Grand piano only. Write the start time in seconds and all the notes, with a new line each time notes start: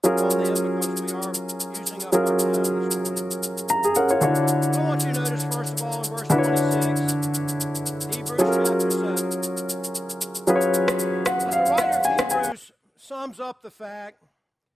0.04 F#3 C#4 F4 G#4 A#4
2.12 F#3 C#4 F4 G#4 A#4
3.70 A#5
3.84 G#4
3.96 C#4 A#4 F#5
4.10 F4 C#5
4.21 D3 D4 E4 F#4 C#5
6.30 D3 D4 E4 F#4 B4
6.38 C#5
8.38 F#3 C#4 F4 G#4 A4
8.47 A#4
10.47 F#3 C#4 F4 G#4 B4
10.56 C#5
11.27 F#5
11.53 F5
11.79 F#5
12.05 G#5
12.31 G#5